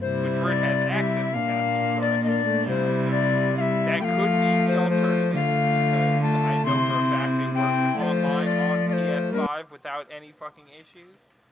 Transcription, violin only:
0.03 E4
0.91 E4
1.35 D4
2.23 D4
2.67 E4
3.56 E4
4.01 F4
4.90 F4
5.33 F4
6.23 F4
6.67 E4
7.56 E4
8.00 F4
8.89 F4
9.34 D4

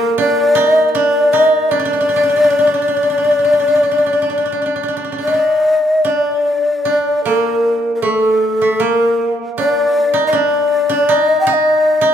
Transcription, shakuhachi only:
Already playing: A#4
0.19 D5
0.58 D#5
0.89 D#5
0.96 D5
1.33 D#5
1.70 D5
5.22 D#5
6.05 D#5
6.16 D5
7.25 A#4
7.95 A#4
8.02 A4
8.83 A#4
9.59 D5
10.27 D#5
10.36 D5
11.12 D#5
11.41 G5
11.50 D#5 G5

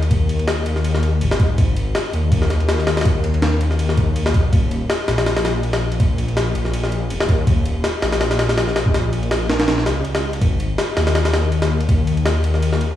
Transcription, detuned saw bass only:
Already playing: D#2
0.66 D#2
1.21 G#1
1.40 G#2
1.58 G#1
2.13 D#2
3.61 D#2
4.34 B1
4.53 D#1
5.08 A#1
6.55 A#1
7.10 D#1
7.29 D#2
7.47 D#1
8.02 A#1
9.49 A#1
9.86 C#2
10.41 G#1
10.97 D#2
12.44 D#2

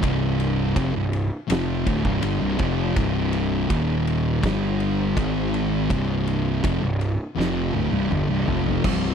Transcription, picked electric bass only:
0.03 C1
0.76 F1
0.95 C1
1.50 F1
1.87 D1
2.05 C1
2.23 G1
2.42 C1
2.60 F1
2.96 C1
3.70 D#1
4.43 G1
5.17 G#1
5.91 C1
6.64 F1
6.82 C1
7.37 F1
7.74 D1
7.92 C1
8.10 G1
8.29 C1
8.48 F1
8.85 C1

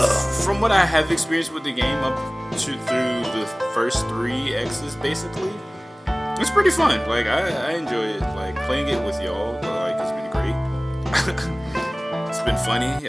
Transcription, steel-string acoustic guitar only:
Already playing: C3 E3 G3 E4
0.03 C4
0.39 G3
0.73 E3 C4
1.46 E4
1.80 A2 E3 G3 C4 G4
2.17 C4
2.53 G3
2.88 E3 C4
3.60 G4
3.95 A2 G4
4.31 C4
4.67 G3
5.02 E3 C4
5.74 G4
6.08 D2 F#4
6.44 B3
6.61 D4
6.80 A3
7.15 D3
7.51 A3
7.86 D3
8.21 D2 F#4
8.57 D4
8.92 A3
9.28 D3
9.64 A3
9.99 D3
10.35 C3 E4
10.71 C4
11.07 A3
11.41 E3
11.77 A3
12.11 E3
12.47 B2 F#4
12.83 D4

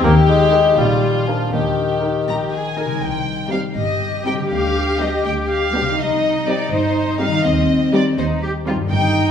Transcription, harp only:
Already playing: D#4 D#5
0.04 D#3
0.28 D#4
0.53 D#4 A#4
0.77 A#2
1.03 G#3
1.27 D4 A#4
1.52 D#3
1.77 D#4
2.02 G4
2.27 D#5
2.53 A#5
2.77 D#5
2.85 C3
2.89 G3
2.94 D#4
2.98 C5
4.33 D3
4.38 G3
4.42 D4
4.47 B4
5.81 C3
5.85 G3
5.90 D#4
5.94 C5
7.27 D#3
7.32 G3
7.36 D#4
7.41 C5
8.73 G2
8.77 G3
8.82 D#4
8.86 A#4

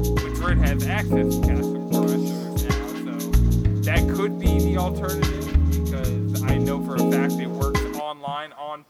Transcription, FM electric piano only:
Already playing: F3 A#3 C4 D#4 G#4
1.10 F3 A#3 C4 D#4 G#4
1.42 F3 A#3 C#4 D#4 G#4
1.91 F3 A#3 C#4 D#4
1.95 G#4
3.95 F3 A#3 C#4 D#4 G#4
4.44 F3 A#3 C#4 D#4
4.48 G#4
6.48 F3 A#3 C4 D#4 G#4
6.96 F3 A#3 C4 D#4
7.00 G#4

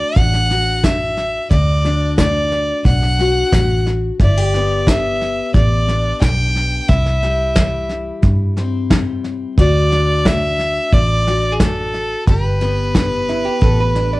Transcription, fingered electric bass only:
0.16 A1
1.51 D2
2.85 B1
3.53 A1
4.19 G1
5.54 A1
6.22 B1
6.89 C2
8.23 G2
9.58 D2
10.93 A1
12.27 G1
13.62 A1

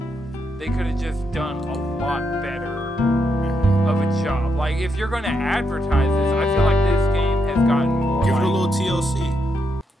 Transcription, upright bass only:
Already playing: C2
0.66 G1
1.32 D2
1.99 G1
2.98 C2
3.63 G2
4.29 C2
5.26 G1
5.92 D2
6.57 G1
7.56 C2
8.21 G2
8.88 C2

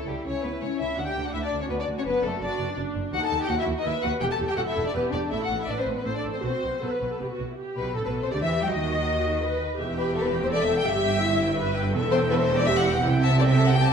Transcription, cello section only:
0.07 C#2
0.25 C#2
0.44 C#2
0.61 C#2
0.80 C#2
0.98 D2
1.16 D2
1.34 D2
1.52 D2
1.70 D2
1.87 D2
2.06 F#2
2.24 F#2
2.42 F#2
2.60 F#2
2.77 F#2
2.95 F#2
3.12 D#2
3.31 D#2
3.48 D#2
3.66 D#2
3.85 D#2
4.03 D#2
4.21 E2
4.40 E2
4.58 E2
4.76 E2
4.95 E2
5.13 E2
5.32 A2
5.50 A2
5.67 A2
5.87 A2
6.05 A2
6.24 A2
6.43 B2
6.62 B2
6.82 B2
7.01 B2
7.20 B2
7.39 B2
7.77 B2
7.96 A2
8.05 B2
8.23 C3
8.33 D3
8.42 E3
8.61 G3
8.71 D#3
9.79 E2
10.87 G2
11.94 E2
13.03 C3

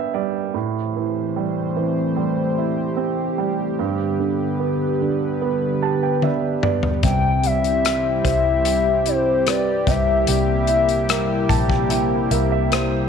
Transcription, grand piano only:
Already playing: G2 D3 G3 B3 D4 E5 G5 B5
0.14 G3 D5
0.54 A2
0.96 E3
1.36 G3
1.76 E3
2.16 G3
2.58 E4
2.97 C4
3.38 G3
3.79 G2
4.19 D3
4.60 B3
5.01 D3
5.42 B3
5.83 G4 A5
6.03 G5
6.23 D4 E5
6.63 B3 D5
7.03 C3
7.44 G3
7.84 E4
8.24 C5
8.65 G4
9.06 E4
9.47 B4
9.87 C3
10.28 G3
10.68 E4
11.10 A#4
11.49 G4 A5
11.70 G5
11.90 E4 G5
12.31 A#4 E5
12.52 E5
12.72 G4 C5

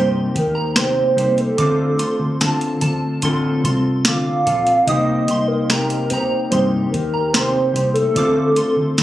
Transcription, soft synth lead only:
0.37 A#4
0.77 C5
1.40 A4
4.07 F5
4.87 D#5
5.48 A#4
6.10 C5
6.50 C5
6.91 A#4
7.33 C5
7.94 A4

